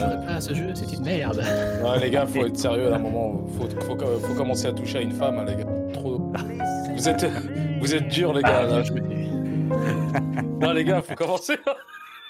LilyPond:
<<
  \new Staff \with { instrumentName = "Grand piano" } { \time 12/8 \key des \major \tempo 4. = 43 f''4. ees''4. des''4 ces''8 ces''4 ees''8 | des''4 ges''8 f''4. ees''4. c''8 r4 | }
  \new Staff \with { instrumentName = "Grand piano" } { \clef bass \time 12/8 \key des \major des,16 aes,16 f16 aes,16 des'16 aes,16 aes16 aes,16 des'16 c'16 des'16 aes,16 des,16 aes,16 f16 aes,16 des'16 aes,16 ces'16 aes,16 des'16 ces'16 des'16 aes,16 | ges,16 des16 f16 des16 des'16 des16 g,16 des16 ees16 des16 des'16 des16 aes,16 ees16 ges16 ees16 c'16 ees16 bes16 ees16 c'16 bes16 c'16 ees16 | }
>>